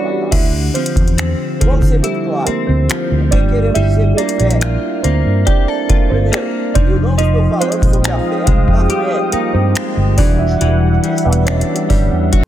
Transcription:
Already playing: E3 G3 B3 C#4 D4 E4 F#4 A4 B4 C#5 D5
0.11 D4 G4
0.31 D2 D3 E4 E5, kick, closed hi-hat, crash
0.74 F3 C4 C5, closed hi-hat
0.86 closed hi-hat
0.96 E2, kick, closed hi-hat
1.08 closed hi-hat
1.18 C4, finger snap, closed hi-hat
1.60 D2 F3 A3 C4 E4 A4, kick, closed hi-hat
1.82 D3, kick
2.03 G3 E4 G4, closed hi-hat
2.46 A#3 C4 A#4, muted fingered electric bass stroke, closed hi-hat
2.67 D2 C4 C5
2.90 F3, finger snap, closed hi-hat
3.12 D2
3.31 G3 A3 A#3 D4 F4 D5, kick, closed hi-hat
3.74 G1 G3 E4 E5, closed hi-hat
4.17 A#3 D4 D5, closed hi-hat
4.29 closed hi-hat
4.40 A#1, closed hi-hat
4.51 closed hi-hat
4.61 F4, finger snap, closed hi-hat
5.03 D2 A#3 C4 C5, closed hi-hat
5.26 G2
5.46 D4 G4 D5, kick, closed hi-hat
5.68 A4
5.89 A#3 F4 A#4, muted fingered electric bass stroke, kick, closed hi-hat
6.10 G1 C4 C5
6.32 A#3, finger snap, closed hi-hat
6.74 F1 F3 G#3 D4 D#4 D5, kick, closed hi-hat
7.18 F3 D#4 F4 D#5 F5 G5 D#6, closed hi-hat
7.60 G#3 C4 C5, closed hi-hat
7.72 closed hi-hat
7.82 A#1, kick, closed hi-hat
7.93 closed hi-hat
8.04 D#4, finger snap, closed hi-hat
8.46 C2 G#3 G#4, kick, closed hi-hat
8.68 F2, kick
8.82 G#4
8.89 G3 G4, closed hi-hat
9.32 A#3 D#4 A#4, muted fingered electric bass stroke, closed hi-hat
9.54 G2 C4 C5
9.75 G#3, finger snap, closed hi-hat
9.97 G1
10.17 E1 E3 G3 D4 F#4 D5 E5 F#5, kick, open hi-hat
10.39 E4 E5
10.61 E1 E3, closed hi-hat
11.04 G3, closed hi-hat
11.18 closed hi-hat
11.25 E1 B3 B4
11.33 closed hi-hat
11.46 C#4 D4 C#5, finger snap, closed hi-hat
11.61 closed hi-hat
11.76 closed hi-hat
11.89 G1 G3 D4 D5 F#5, kick, open hi-hat
12.11 E2
12.32 G3 D4 F#4, kick, closed hi-hat, reverse cymbal

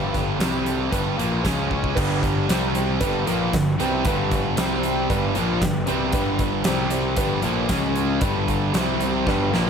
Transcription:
Already playing: G1 G2 D3 G3
0.13 D4 G4 B4, kick, snare, closed hi-hat
0.38 C2 C3 G3 C4 G4 C5, snare, closed hi-hat, tambourine
0.65 C4 G4 A4, closed hi-hat
0.91 G1 G2 D3 G3 D4 G4 B4, kick, closed hi-hat
1.16 A#1 A#2 F3 A#3 D4 G4 B4, closed hi-hat
1.44 C#2 C#3 G#3 C#4 G#4 C#5, kick, snare, closed hi-hat, tambourine
1.70 C#4 G#4 C#5, kick
1.84 kick
1.95 G1 G2 D3 G3 B3 D4 G4 B4, kick, crash
2.22 B3 D4 G4 D5, kick, closed hi-hat
2.48 C2 C3 G3 C4 G4 C5, snare, closed hi-hat, tambourine
2.75 G3 C4 G4 C5, closed hi-hat
3.00 G1 G2 D3 G3 B3 D4 G4 B4, kick, closed hi-hat
3.26 A#1 A#2 F3 A#3 B3 D4 G4 B4, closed hi-hat
3.53 G1 G2 D3 B3 D4 G4 B4, kick, snare, closed hi-hat, tambourine
3.79 C2 C3 G3 B3 C4 D4 G4 B4, closed hi-hat
4.05 G1 G2 D3 G3 B3 D4 G4 B4, kick, closed hi-hat
4.31 B3 D4 G4 B4, kick, snare, closed hi-hat
4.56 C2 C3 G3 C4 G4 C5, snare, closed hi-hat, tambourine
4.83 G3 C4 G4 C5, closed hi-hat
5.09 G1 G2 D3 G3 B3 D4 G4 B4, kick, closed hi-hat
5.34 A#1 A#2 F3 A#3 B3 D4 G4 B4, closed hi-hat
5.60 G1 G2 D3 B3 D4 G4 B4, kick, snare, closed hi-hat, tambourine
5.86 C2 C3 G3 B3 C4 D4 G4 B4, closed hi-hat
6.13 G1 G2 D3 G3 B3 D4 G4 B4, kick, closed hi-hat
6.39 B3 D4 G4 B4, kick, closed hi-hat
6.64 C2 C3 G3 C4 G4 C5, snare, closed hi-hat, tambourine
6.91 G3 C4 G4 C5, closed hi-hat
7.16 G1 G2 D3 G3 B3 D4 G4 B4, kick, closed hi-hat
7.42 A#1 A#2 F3 A#3 B3 D4 G4 A4, closed hi-hat
7.69 C#2 C#3 G#3 C#4 G#4 C#5, kick, snare, closed hi-hat, tambourine
7.94 G#3 C#4 G#4 C#5, closed hi-hat
8.21 G1 G2 D3 G3 B3 D4 G4 B4, kick, closed hi-hat
8.48 B3 D4 G4 A4, kick, snare, closed hi-hat
8.74 C2 C3 G3 C4 G4 C5, snare, closed hi-hat, tambourine
9.00 G3 C4 G4 C5, closed hi-hat
9.26 G1 G2 D3 G3 B3 D4 G4 B4, kick, snare
9.52 A#1 A#2 F3 A#3 B3 D4 G4 B4, snare

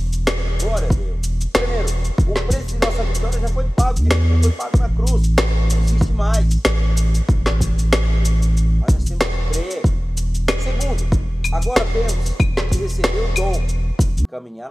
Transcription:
Already playing: E1
0.13 cabasa
0.27 snare, cabasa
0.60 cabasa
0.77 cabasa
0.90 kick, cabasa
1.24 cabasa
1.41 cabasa
1.54 E1, snare, cabasa
1.87 cabasa
2.04 cabasa
2.18 E1, kick, cabasa
2.36 snare
2.50 kick, cabasa
2.68 cabasa
2.82 snare, cabasa
3.15 cabasa
3.32 cabasa
3.47 cabasa
3.78 E1, kick, cabasa
3.95 E2, cabasa
4.11 snare, cabasa
4.43 cabasa
4.60 cabasa
4.74 A1, kick, cabasa
5.07 cabasa
5.24 cabasa
5.38 snare, cabasa
5.70 cabasa
5.87 cabasa
6.01 kick, cabasa
6.34 cabasa
6.51 cabasa
6.65 A1, snare, cabasa
6.97 cabasa
7.15 cabasa
7.29 A1, kick, cabasa
7.46 snare
7.61 kick, cabasa
7.79 cabasa
7.93 snare, cabasa
8.25 cabasa
8.42 cabasa
8.57 cabasa
8.88 B1, kick, cabasa
9.05 E1, cabasa
9.21 snare, cabasa
9.53 cabasa
9.71 cabasa
9.84 E1, kick, cabasa
10.17 cabasa
10.35 cabasa
10.48 snare, cabasa, claves
10.81 cabasa
10.98 cabasa
11.12 kick, cabasa
11.44 cabasa, claves
11.62 cabasa
11.75 E1, snare, cabasa
12.09 cabasa
12.26 cabasa
12.40 E1, kick, cabasa, claves
12.57 snare
12.71 kick, cabasa
12.90 cabasa
13.04 snare, cabasa
13.36 cabasa, claves
13.54 cabasa
13.69 cabasa
13.99 E1, kick, cabasa
14.16 E2, cabasa

